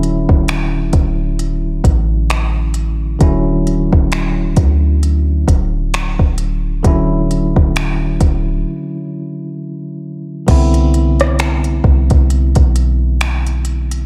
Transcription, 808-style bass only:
Already playing: D1
0.29 D1
0.93 D1
1.84 A1
3.21 D1
3.93 D1
4.57 D2
5.48 D1
6.19 D1
6.84 D1
7.56 D1
8.21 D1
10.48 C2
11.84 C2
12.11 C2
12.56 B1

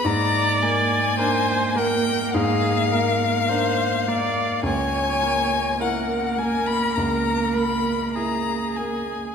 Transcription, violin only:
0.06 A#5
0.62 G#5
1.78 G5
2.34 F5
4.64 G#5
5.81 F#5
6.38 G#5
6.66 B5
6.95 A#5
7.53 B5
8.14 A#5
8.76 G#5

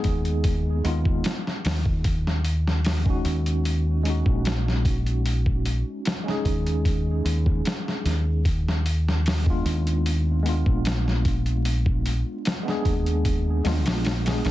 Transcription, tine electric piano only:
Already playing: G#3 B3 D#4 G#4
0.84 G#3 B3 D#4 F4
3.04 G#3 C#4
3.08 D#4 F#4
4.03 G#3 C#4
4.07 D#4 F#4
6.24 G#3 C#4 D#4
6.30 G#4
9.44 G#3 B3
9.48 D4 F4
10.43 G#3 B3
10.47 D4 F4
12.63 G#3 B3
12.67 D4 G#4
13.64 G#3 B3 D4 F4
14.25 G#3 B3 D4 G#4

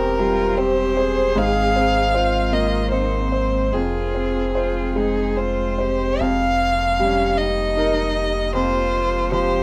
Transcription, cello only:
Already playing: G4
0.19 F4
0.58 G4
0.97 G#4
2.15 F4
2.92 D#4
3.32 C4
3.72 F4
4.54 F4
4.97 D#4
5.38 F4
5.80 G4
7.01 C#4
7.39 D#4
8.55 F4
9.32 G4

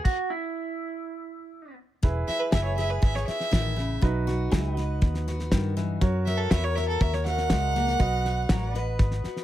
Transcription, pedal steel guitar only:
2.52 G#4 B4 E5
4.52 G#4 B4 E5
4.74 F#4 D#5
6.51 F#4 B4 C#5
6.73 A#4
8.51 F#4 A#4 C#5
8.72 B4
8.78 D#5

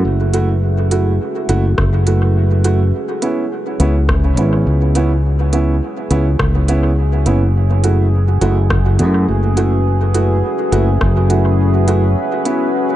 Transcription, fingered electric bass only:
0.05 F#1
1.49 F#1
1.78 F#1
3.80 C#2
4.38 G#1
4.67 C#2
6.11 C#2
6.39 C#2
7.26 F#1
8.41 F#1
8.99 F#2
9.28 F#1
10.72 F#1
11.01 F#1

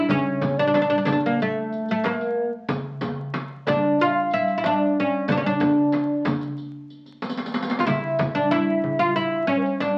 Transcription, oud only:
Already playing: E4
0.10 C#4
0.59 D4
0.67 D4
0.75 D4
0.82 D4
0.90 D4
0.98 D4
1.05 D4
1.12 D4
1.26 A#3
1.42 A3
1.91 A3
2.06 A#3
3.68 D4
4.01 F4
4.34 E4
4.58 E4
4.66 D4
5.00 C#4
5.32 D4
5.37 C#4
5.46 D4
7.80 F4
7.87 E4
8.35 D4
8.51 E4
8.99 F4
9.16 E4
9.47 C#4
9.80 D4

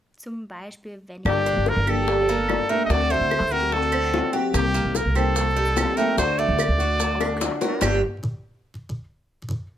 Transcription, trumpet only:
1.28 G4
1.69 A#4
1.90 A4
2.70 A#4
2.85 D#5
2.91 D5
3.11 C5
3.52 A#4
3.73 A4
4.56 G4
4.96 A#4
5.16 A4
5.97 A#4
6.18 C5
6.39 D5
7.83 G5

